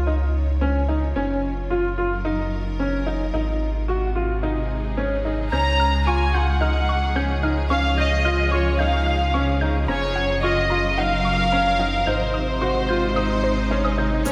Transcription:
0.00 1.14 C#2 medium
0.00 3.34 C#3 medium
0.00 1.16 G#3 medium
0.00 4.22 F4 medium
0.00 2.03 C#5 medium
0.00 downlifter medium
0.07 0.41 D#4 medium
0.61 0.79 C#4 medium
0.88 1.06 D#4 medium
1.16 3.32 F#1 medium
1.16 1.50 C#4 medium
1.37 3.34 F#3 medium
1.70 1.88 F4 medium
1.98 2.15 F4 medium
2.15 4.04 A#4 medium
2.25 2.59 D#4 medium
2.80 2.97 C#4 medium
3.06 3.24 D#4 medium
3.34 5.50 G#1 medium
3.34 5.53 C3 medium
3.34 3.68 D#4 medium
3.64 9.89 G#3 medium
3.88 4.06 F#4 medium
4.15 4.33 F4 medium
4.33 6.71 D#4 medium
4.33 10.76 G#4 medium
4.43 4.78 D#4 medium
4.97 5.15 C#4 medium
5.25 5.42 D#4 medium
5.52 9.86 C#2 medium
5.52 12.07 C#3 medium
5.52 5.87 C#4 medium
5.52 6.03 A#5 medium
5.52 5.61 G6 medium
5.80 5.88 F6 medium
6.07 6.24 F4 medium
6.07 6.34 G#5 medium
6.07 6.16 C#6 medium
6.34 6.52 F4 medium
6.34 7.44 F#5 medium
6.34 6.43 G6 medium
6.46 12.95 F3 medium
6.61 6.96 D#4 medium
6.61 6.70 F6 medium
6.89 6.97 C#6 medium
7.16 7.33 C#4 medium
7.16 7.25 G6 medium
7.43 7.60 D#4 medium
7.43 7.52 F6 medium
7.70 8.05 C#4 medium
7.70 7.96 F5 medium
7.70 7.79 C#6 medium
7.98 8.49 D#5 medium
7.98 8.06 G6 medium
8.25 8.42 F4 medium
8.25 8.34 F6 medium
8.52 8.70 F4 medium
8.52 8.80 C#5 medium
8.52 8.61 C#6 medium
8.79 9.14 D#4 medium
8.79 9.62 F5 medium
8.79 8.88 G6 medium
9.06 9.15 F6 medium
9.34 9.52 C#4 medium
9.34 9.43 C#6 medium
9.61 9.79 D#4 medium
9.61 9.70 G6 medium
9.88 12.04 F#1 medium
9.88 10.23 C#4 medium
9.88 10.40 C#5 medium
9.88 9.97 A#5 medium
10.16 10.24 F#5 medium
10.26 12.07 F#3 medium
10.43 10.61 F4 medium
10.43 10.98 D#5 medium
10.43 10.52 C#6 medium
10.70 10.88 F4 medium
10.70 10.79 A#5 medium
10.87 12.88 A#4 medium
10.98 11.32 D#4 medium
10.98 12.07 F5 medium
10.98 11.06 F#5 medium
11.25 11.34 C#6 medium
11.52 11.70 C#4 medium
11.52 11.61 A#5 medium
11.80 11.97 D#4 medium
11.80 11.88 F#5 medium
12.07 14.23 G#1 medium
12.07 14.25 C3 medium
12.07 12.42 D#4 medium
12.07 13.98 C5 medium
12.07 12.15 G6 medium
12.34 12.43 D#6 medium
12.52 14.32 D#4 medium
12.58 14.32 G#3 medium
12.58 12.79 F#4 medium
12.58 12.70 C6 medium
12.89 13.07 F4 medium
12.89 12.97 G6 medium
13.07 14.26 C5 medium
13.16 13.51 D#4 medium
13.16 13.25 D#6 medium
13.44 13.56 C5 medium
13.71 13.88 C#4 medium
13.71 13.79 D#5 medium
13.85 13.90 D#6 medium
13.98 14.15 D#4 medium
13.98 14.11 G6 medium
14.25 14.32 C#3 medium
14.25 14.32 C#4 medium
14.25 14.32 C#5 medium
14.25 14.32 F6 medium
14.25 shaker soft

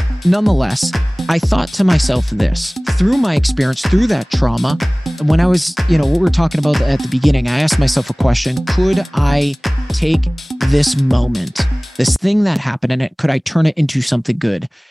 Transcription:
0.10 high conga medium
0.22 open hi-hat medium
0.34 closed hi-hat medium
0.46 kick loud
0.46 closed hi-hat medium
0.46 high conga medium
0.70 open hi-hat loud
0.82 closed hi-hat medium
0.82 high conga medium
0.82 low conga medium
0.94 kick loud
0.94 clap loud
0.94 closed hi-hat medium
1.19 open hi-hat medium
1.19 high conga medium
1.19 low conga loud
1.31 closed hi-hat medium
1.43 kick loud
1.43 closed hi-hat medium
1.55 high conga medium
1.55 low conga medium
1.67 open hi-hat loud
1.79 closed hi-hat medium
1.91 kick loud
1.91 clap loud
1.91 closed hi-hat medium
2.04 high conga medium
2.16 kick medium
2.16 open hi-hat medium
2.28 closed hi-hat medium
2.40 kick loud
2.40 closed hi-hat medium
2.40 high conga medium
2.52 low conga medium
2.64 open hi-hat loud
2.76 closed hi-hat medium
2.76 high conga medium
2.88 kick loud
2.88 clap loud
2.88 closed hi-hat medium
3.12 open hi-hat medium
3.12 high conga medium
3.25 closed hi-hat medium
3.37 kick loud
3.37 closed hi-hat medium
3.49 high conga medium
3.61 open hi-hat loud
3.73 closed hi-hat medium
3.85 kick loud
3.85 clap loud
3.85 closed hi-hat medium
3.97 high conga medium
4.09 open hi-hat medium
4.21 closed hi-hat medium
4.33 kick loud
4.33 closed hi-hat medium
4.33 high conga medium
4.58 open hi-hat loud
4.70 closed hi-hat medium
4.70 high conga medium
4.70 low conga medium
4.81 kick loud
4.81 clap loud
4.81 closed hi-hat medium
5.06 open hi-hat medium
5.06 high conga medium
5.06 low conga medium
5.18 closed hi-hat medium
5.30 kick loud
5.30 closed hi-hat medium
5.42 high conga medium
5.42 low conga medium
5.54 open hi-hat loud
5.67 closed hi-hat medium
5.78 kick loud
5.78 clap loud
5.78 closed hi-hat medium
5.91 high conga medium
6.03 kick medium
6.03 open hi-hat medium
6.15 closed hi-hat medium
6.27 kick loud
6.27 closed hi-hat medium
6.27 high conga loud
6.39 low conga medium
6.51 open hi-hat loud
6.63 closed hi-hat medium
6.63 high conga medium
6.75 kick loud
6.75 clap loud
6.75 closed hi-hat medium
6.99 open hi-hat medium
6.99 high conga loud
7.12 closed hi-hat medium
7.24 kick loud
7.24 closed hi-hat medium
7.36 high conga loud
7.48 open hi-hat loud
7.60 closed hi-hat medium
7.72 kick loud
7.72 clap loud
7.72 closed hi-hat medium
7.84 high conga medium
7.96 open hi-hat medium
8.08 closed hi-hat medium
8.20 kick loud
8.20 closed hi-hat medium
8.20 high conga loud
8.45 open hi-hat loud
8.57 closed hi-hat medium
8.57 high conga medium
8.57 low conga medium
8.68 kick loud
8.68 clap loud
8.68 closed hi-hat medium
8.93 open hi-hat medium
8.93 high conga loud
8.93 low conga loud
9.05 closed hi-hat medium
9.17 kick loud
9.17 closed hi-hat medium
9.29 high conga medium
9.29 low conga medium
9.41 open hi-hat loud
9.54 closed hi-hat medium
9.65 kick loud
9.65 clap loud
9.65 closed hi-hat medium
9.78 high conga medium
9.90 kick medium
9.90 open hi-hat medium
10.02 closed hi-hat medium
10.14 kick loud
10.14 closed hi-hat medium
10.14 high conga loud
10.26 low conga medium
10.38 open hi-hat loud
10.50 closed hi-hat medium
10.50 high conga medium
10.62 kick loud
10.62 clap loud
10.62 closed hi-hat medium
10.87 open hi-hat medium
10.87 high conga loud
10.99 closed hi-hat medium
11.11 kick loud
11.11 closed hi-hat medium
11.23 high conga medium
11.35 open hi-hat loud
11.47 closed hi-hat medium
11.59 kick loud
11.59 clap loud
11.59 closed hi-hat medium
11.71 high conga medium
11.83 open hi-hat loud
11.95 closed hi-hat medium
12.07 kick loud
12.07 closed hi-hat medium
12.07 high conga loud

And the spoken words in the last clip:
nonetheless, I thought to myself this through my experience, through that trauma, when I was, you know, what we are talking about at the beginning, I asked myself a question Could I take this moment, this thing that happened, and it, could I turn it into something good?